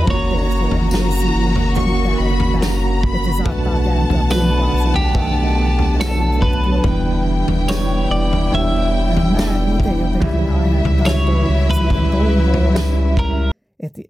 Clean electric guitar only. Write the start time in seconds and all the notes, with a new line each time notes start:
0.10 C#5
4.32 B4
4.96 G4
6.01 A4
6.42 B4
7.70 C#5
8.11 D5
8.55 E5
11.06 C#5
11.70 B4
13.19 A#4